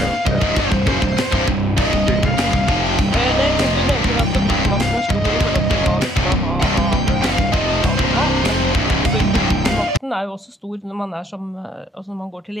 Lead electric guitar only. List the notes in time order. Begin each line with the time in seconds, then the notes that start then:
Already playing: F5
0.26 D#5
0.58 C5
0.89 C5
1.80 D#5
2.26 F5
2.84 G5
3.29 D#5
4.19 G5
4.81 F5
5.10 D#5
6.60 G5
7.22 F5
7.52 D#5
7.82 C5
8.14 C5
9.06 G5
9.65 F5
9.89 D5